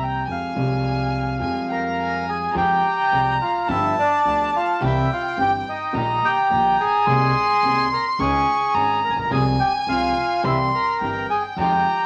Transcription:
Already playing: C2 C3 E3 A#3 C4 G4 A#5
0.03 G5
0.27 F2 F3 G#3 C4 G4 G#5
0.32 F5
0.54 C2 C3 F3 G#3 C4
0.59 G3
1.39 F2 F3 G3 G#3 C4 G#5
1.69 A#4 G5 A#5
1.99 G#5
2.29 G#4 G#5
2.54 F2 F3 G#3 C4 F4 G4 G#4 G5 A#5
3.12 C2 C3 F3 G#3 C4 F4 G#4
3.41 F4 F5
3.68 G1 G2 F3 B3 D4 E4 F4 G4 E5 A5
3.98 D4 D5
4.25 D2 D3 F3 B3 D4 F4 G4
4.56 F4 F5
4.80 C2 C3 E3 G3 C4 E4 G4 G5
4.85 E4 E5
5.13 F4 F5
5.37 G1 G2 E3 G3 C4 E4 G4
5.41 G5
5.69 D#4 D#5
5.93 A#1 A#2 D#3 G3 A#3 D#4 G4 A#5
6.25 G4 G5
6.50 A#1 A#2 D#3 G3 A#3 D#4 G4 A#5
6.80 G#4 G#5
7.06 C2 C3 D#3 A#3 C4 G#4 C6
7.63 C2 C3 D#3 A#3 C4 G#4
7.93 A#4 A#5
8.19 C#2 C#3 D#3 G#3 C#4 D#4 G#4 G#5 C#6
8.74 G#1 G#2 D#3 G#3 C#4 D#4 G#4 A#5
9.05 A#4 A#5
9.09 A1 G#5
9.16 A#1 A#4 A#5
9.24 B1
9.30 C2 C3 F3 G#3 C4 F4 G#4 G#5
9.60 G4 G5
9.87 C2 C3 F3 G#3 C4 F4 G#4 F5
10.43 C2 C3 E3 G3 C4 E4 G4 E5 C6
10.75 A#4 A#5
11.01 G1 G2 E3 G3 C4 E4 G4 G5
11.30 G#4 G#5
11.57 F2 D#3 F3 G#3 C4 D#4 F4 G4 G5 A#5

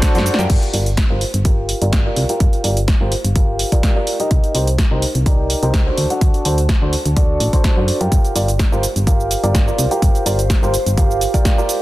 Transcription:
Already playing: D4 F#4 A4 C5 D5 F#5 A5
0.02 kick, snare, closed hi-hat, shaker
0.15 F#2 D4 F#4 A4 C5, snare, closed hi-hat, shaker
0.26 open hi-hat, shaker
0.34 snare
0.39 F#2 F4 G4 A#4 G5, closed hi-hat, shaker
0.50 G1 G4, kick, closed hi-hat, crash
0.62 C5, closed hi-hat
0.74 G1 F4 G4 A#4 D5, open hi-hat
0.86 closed hi-hat
0.97 kick, snare, closed hi-hat
1.10 G1 F4 G4 A#4 C5
1.21 open hi-hat
1.34 G1, closed hi-hat
1.45 F4 G4 A#4 F5, kick, closed hi-hat
1.63 F5
1.69 open hi-hat
1.82 G1 F4 G4 A#4 D5, closed hi-hat
1.93 kick, snare, closed hi-hat
2.05 F4 G4 A#4 D5
2.16 C2, open hi-hat
2.29 F4 G4 A#4 G5, closed hi-hat
2.40 G1, kick, closed hi-hat
2.53 closed hi-hat
2.64 G1 F4 G4 A#4 D5, open hi-hat
2.77 closed hi-hat
2.88 kick, snare, closed hi-hat
3.01 G1 F4 G4 A#4 C5
3.12 open hi-hat
3.24 G1, closed hi-hat
3.36 F4 G4 A#4 F5, kick, closed hi-hat
3.59 open hi-hat
3.72 F4 G4 A#4 D5, kick, closed hi-hat
3.83 kick, snare, closed hi-hat
3.96 F4 G4 A#4 D5
4.07 open hi-hat
4.20 D#4 G4 A#4 D#5, closed hi-hat
4.31 C2 A#4, kick, closed hi-hat
4.44 closed hi-hat
4.55 C2 D#4 G4 A#4 C5, open hi-hat
4.62 D#4
4.67 closed hi-hat
4.78 kick, snare, closed hi-hat
4.91 C2 D#4 G4 A#4 C5
5.02 G5, open hi-hat
5.15 C2, closed hi-hat
5.26 D#4 G4 A#4 D5, kick, closed hi-hat
5.50 open hi-hat
5.63 C2 D#4 G4 A#4 C5, closed hi-hat
5.74 kick, snare, closed hi-hat
5.86 D4 F#4 A4 C5
5.98 D2 A5, open hi-hat
6.10 D4 F#4 A4 F#5, closed hi-hat
6.21 D2, kick, closed hi-hat
6.28 F#5
6.34 closed hi-hat
6.42 D2 D4 F#4 A4 C5 D5, open hi-hat
6.58 closed hi-hat
6.69 kick, snare, closed hi-hat
6.82 D2 D4 F#4 A4 C5
6.93 open hi-hat
7.05 D2, closed hi-hat
7.17 D4 F#4 A4 D5, kick, closed hi-hat
7.40 A1, open hi-hat
7.53 D4 F#4 A4 C5, kick, closed hi-hat
7.64 kick, snare, closed hi-hat
7.77 F#2 D4 F#4 A4 C5
7.88 open hi-hat
8.01 F#2 F4 G4 A#4 G5, closed hi-hat
8.12 G1 G4, kick, closed hi-hat, shaker
8.25 closed hi-hat, shaker
8.36 G1 F4 G4 A#4 D5, open hi-hat, shaker
8.48 C5 F5, closed hi-hat, shaker
8.59 kick, snare, closed hi-hat, shaker
8.72 G1 F4 G4 A#4 C5, shaker
8.83 open hi-hat, shaker
8.96 G1, closed hi-hat, shaker
9.07 F4 G4 A#4 F5, kick, closed hi-hat, shaker
9.20 shaker
9.31 open hi-hat, shaker
9.43 G1 F4 G4 A#4 D5, closed hi-hat, shaker
9.55 kick, snare, closed hi-hat, shaker
9.67 F4 G4 A#4 D5, shaker
9.78 C2, open hi-hat, shaker
9.91 F4 G4 A#4 G5, closed hi-hat, shaker
10.02 G1, kick, closed hi-hat, shaker
10.15 closed hi-hat, shaker
10.26 G1 F4 G4 A#4 D5, open hi-hat, shaker
10.39 closed hi-hat, shaker
10.50 kick, snare, closed hi-hat, shaker
10.63 G1 F4 G4 A#4 C5, shaker
10.74 open hi-hat, shaker
10.86 G1, closed hi-hat, shaker
10.97 F4 G4 A#4 F5, kick, closed hi-hat, shaker
11.11 shaker
11.21 open hi-hat, shaker
11.34 F4 G4 A#4 D5, kick, closed hi-hat, shaker
11.45 kick, snare, closed hi-hat, shaker
11.58 F4 G4 A#4 D5, shaker
11.69 open hi-hat, shaker

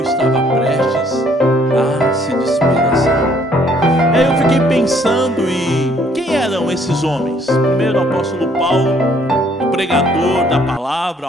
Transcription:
0.06 F5
0.20 C3 E4 E5
0.35 G5
0.50 A#3 C4 G4 F5
0.66 E5
0.79 G2 C5
0.94 E5
1.11 A#3 C4 G4
1.26 D5
1.40 C3 E4 C5
1.70 A#3 C4 G4 D5
2.00 G2 E5
2.31 A#3 C4 G4
2.47 D5
2.61 F1 F2 E5
2.76 F5
2.92 C1 C2
3.06 E5
3.21 A3 C4 A4
3.52 F1 F2
3.68 A5
3.82 E2 G5
3.99 F5
4.14 G3 C4 E4 E5
4.30 G5
4.44 E2 E5
4.60 D5
4.75 G3 C4 E4
4.91 C5
5.05 G2 E5
5.37 G3 C4 E4
5.67 C3
5.97 G3 C4 E4
6.28 G2 B3
6.59 G3 B3 D4
6.89 D2
7.18 G3 B3 D4
7.48 C3 E4 C5
7.64 D5
7.79 G3 C4 E4
7.94 C5
8.10 G2
8.40 G3 C4 E4
8.55 F5
8.70 C3 E4 E5
8.85 D5
9.00 A#3 C4 G4 E5
9.30 G2 A5
9.60 A#3 C4 G4 G5
9.90 F2 A3 F5
10.06 G5
10.22 A3 C4 F4
10.35 F5
10.51 C2

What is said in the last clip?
estava prestes a se despedaçar. E aí eu fiquei pensando e quem eram esses homens? Primeiro o apóstolo Paulo, um pregador da palavra,